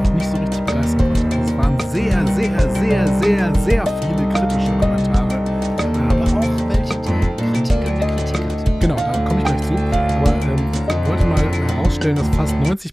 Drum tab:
SH |x-x---x-x-x---x-x-x---x-x-x---x-|x-x---x-x-x-----x-x---x-x-x---x-|x-x---x-x-x---x-x-x---x-x-x---x-|x-xxxxx-x-x---x-x-x---x-x-x---x-|
CL |--x-------------x-------------x-|--x-----------------------------|--x-------------x-------------x-|--x-----------------------------|
SD |--------r-------------r---------|--------r-------------r---------|--------r-------------r---------|--------r-------------r---------|
BD |o-----------o-o-----o-----o-----|o-----------o-o-------------o---|o-----------o-o-----o-----o-----|o-----------o-o-------------o---|

SH |x-x---x-x-x---x-x-x---x-x-x---x-|
CL |--x-------------x-------------x-|
SD |--------r-------------r---------|
BD |o-----------o-o-----o-----o-----|